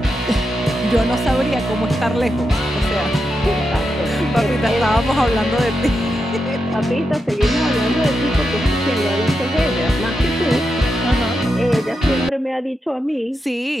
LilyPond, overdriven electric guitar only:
\new Staff \with { instrumentName = "Overdriven electric guitar" } { \time 4/4 \key fis \mixolydian \tempo 4 = 98 <b, fis b dis' fis'>1 | <d fis a d' fis'>2.~ <d fis a d' fis'>8 <fis, cis fis ais cis' fis'>8~ | <fis, cis fis ais cis' fis'>2.~ <fis, cis fis ais cis' fis'>8 r8 | \key b \major <b, fis b>4. <e b e'>8 <fis cis' fis'>4. <b, fis b>8~ |
<b, fis b>8 <e b e'>4 <b, fis b>8 <fis cis' fis'>8 <b, fis>8 r8 <eis c' eis'>8 | }